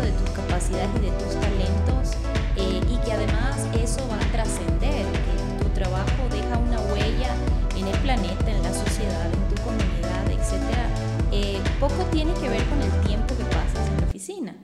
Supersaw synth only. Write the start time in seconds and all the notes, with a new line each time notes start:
0.03 G3 B3 E4 B4 E5
0.38 G3 B3 E4 B4 E5
0.73 G3 B3 E4 B4 E5
1.08 G3 B3 E4 B4 D5
1.31 G3 B3 E4 B4 G5
1.54 G3 B3 E4 B4 G5
1.89 A3 C#4 E4 C#5 E5
2.24 A3 C#4 E4 C#5 E5
2.59 A3 C#4 E4 C#5 E5
2.94 A3 C#4 E4 C#5 E5
3.17 A3 C#4 E4 C#5 G5
3.40 A3 C#4 E4 C#5 G5
3.75 G3 B3 E4 B4 E5
4.10 G3 B3 E4 B4 E5
4.45 G3 B3 E4 B4 E5
4.80 G3 B3 E4 B4 D5
5.03 G3 B3 E4 B4 G5
5.26 G3 B3 E4 B4 G5
5.61 B3 D4 F#4 D5 F#5
5.96 B3 D4 F#4 D5 F#5
6.31 B3 D4 F#4 D5 F#5
6.66 B3 D4 F#4 D5 E5
6.89 B3 D4 F#4 D5 F#5
7.12 B3 D4 F#4 D5 A5
7.24 B3 D4 F#4 D5 F#5
7.47 G3 B3 E4 B4 E5
7.82 G3 B3 E4 B4 E5
8.17 G3 B3 E4 B4 E5
8.52 G3 B3 E4 B4 D5
8.75 G3 B3 E4 B4 G5
8.98 G3 B3 E4 B4 G5
9.33 A3 C#4 E4 C#5 E5
9.68 A3 C#4 E4 C#5 E5
10.03 A3 C#4 E4 C#5 E5
10.38 A3 C#4 E4 C#5 E5
10.61 A3 C#4 E4 C#5 G5
10.85 A3 C#4 E4 C#5 G5
11.20 G3 B3 E4 B4 E5
11.54 G3 B3 E4 B4 E5
11.89 G3 B3 E4 B4 E5
12.24 G3 B3 E4 B4 D5
12.47 G3 B3 E4 B4 G5
12.71 G3 B3 E4 B4 G5
13.06 B3 D4 F#4 D5 F#5
13.41 B3 D4 F#4 D5 F#5
13.75 A3 D4 G4 D5 G5